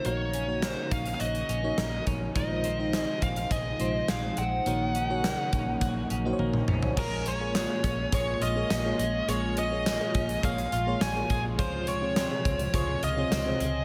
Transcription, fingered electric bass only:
X:1
M:4/4
L:1/16
Q:1/4=104
K:Bbm
V:1 name="Fingered electric bass" clef=bass
B,,,4- B,,, z B,,,2 B,,,2 B,,,2 B,,,2 B,,,2 | B,,,4- B,,, z B,,,2 B,,,2 B,,,2 B,,,2 B,,,2 | B,,,4- B,,, z B,,,2 B,,,2 B,,,2 B,,,2 B,,,2 | B,,,4- B,,, z B,,,2 B,,,2 B,,,2 B,,,2 B,,,2 |
B,,,4- B,,, z B,,,2 B,,,2 B,,,2 B,,,2 B,,,2 | D,,4- D,, z D,,2 D,,2 D,,2 D,,2 D,,2 |]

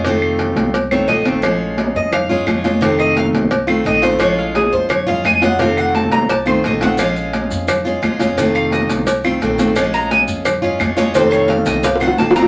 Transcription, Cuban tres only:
X:1
M:4/4
L:1/8
Q:1/4=173
K:Bbm
V:1 name="Cuban tres"
z4 z d e z | z3 e f z3 | z e f z3 e c | d F A c d f a g |
f g =a b a c e g | f6 z2 | z f e z4 z | z b a z4 d |
c d f e f g =a b |]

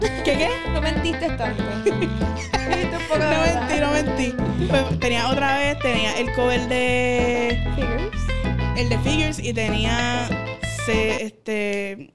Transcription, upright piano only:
X:1
M:4/4
L:1/8
Q:1/4=193
K:Am
V:1 name="Upright piano"
z [CEA] [CEA] z [CEA] z [CEA] z | z [CEA] [CEA] z [CEA] z [CEA] z | z [CEA] [CEA] z [CEA] z [CEA] z | z [CEA] [CEA] z [CEA] z [CEA] z |
z [CEA] [CEA] z3 [CEA] [CEA] | z [CEA] [CEA] z3 [CEA] [CEA] | z [B,E^G] [B,EG] z3 [B,EG] [B,EG] | z [B,E^G] [B,EG] z3 [B,EG] [B,EG] |
z [CEA] [CEA] z3 [CEA] [CEA] |]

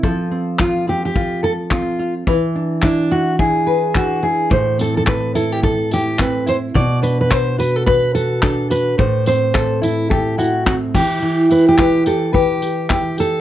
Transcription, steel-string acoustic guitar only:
X:1
M:4/4
L:1/16
Q:"Swing 16ths" 1/4=107
K:Ephr
V:1 name="Steel-string acoustic guitar"
z4 F2 G G3 A2 F3 z | z4 D2 ^F2 ^G4 F2 G2 | [K:Ador] c2 A A B2 A G A2 G2 B2 c2 | d2 B B c2 B A B2 A2 A2 B2 |
c2 c4 E2 G2 F2 F2 G2- | G2 B G G2 A2 G4 G2 A2 |]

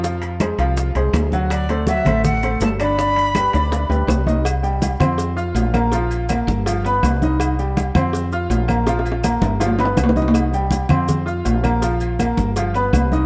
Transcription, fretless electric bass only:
X:1
M:4/4
L:1/8
Q:1/4=163
K:Cm
V:1 name="Fretless electric bass" clef=bass
F,,3 C,,2 C,, D,,2- | D,,3 =A,,,3 G,,,2- | G,,,3 D,,2 D,, C,,2- | C,,3 F,,3 B,,,2- |
B,,,3 G,,,3 C,,2- | C,,3 F,,3 B,,,2- | B,,,3 G,,,3 C,,2- | C,,3 F,,3 B,,,2- |
B,,,3 G,,,3 C,,2 |]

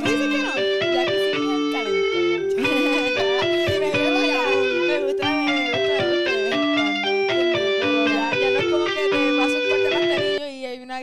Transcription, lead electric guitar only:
X:1
M:5/8
L:1/8
Q:1/4=116
K:Ddor
V:1 name="Lead electric guitar"
c2 d e d | A4 z | B2 d e d | B4 z |
g f e d c | e f g e d | B c B A G | B3 e d |]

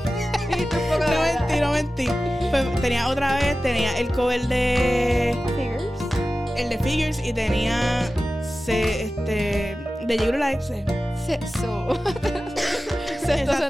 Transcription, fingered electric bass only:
X:1
M:4/4
L:1/16
Q:"Swing 16ths" 1/4=89
K:Eb
V:1 name="Fingered electric bass" clef=bass
B,,,4 B,,,4 B,,,4 B,,,2 C,,2 | F,,,4 F,,,6 C,,2 D,,2 G,,,2 | G,,,4 G,,,4 B,,,4 C,,2 B,,,2 | E,,3 E,,3 E,,8 F,,,2 |
B,,,4 B,,,8- B,,,2 C,,2 |]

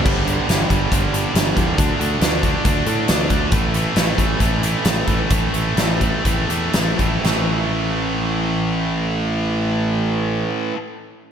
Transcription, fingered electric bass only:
X:1
M:4/4
L:1/8
Q:1/4=131
K:G
V:1 name="Fingered electric bass" clef=bass
G,,,2 G,,, G,,, G,,,2 G,,, E,, | D,, D,, D,,2 D,, A,, D,, D,, | A,,,2 A,,, A,,, A,,,2 A,,, A,,, | A,,, A,,, A,,,2 A,,, E,, A,,, A,,, |
A,,,8- | A,,,8 |]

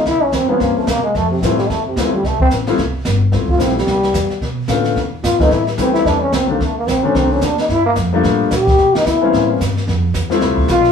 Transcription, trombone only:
X:1
M:4/4
L:1/8
Q:"Swing" 1/4=220
K:F
V:1 name="Trombone"
E _D C =B, _B, A, B, _A, | A, C, E, G, A, C, E, G, | A, C z6 | z F C G,4- G, |
z6 F _E | E G, C E D _D C B, | A, B, C _D C D =D _E | E B, z4 G2- |
G _E =E3 C z2 | z6 F2 |]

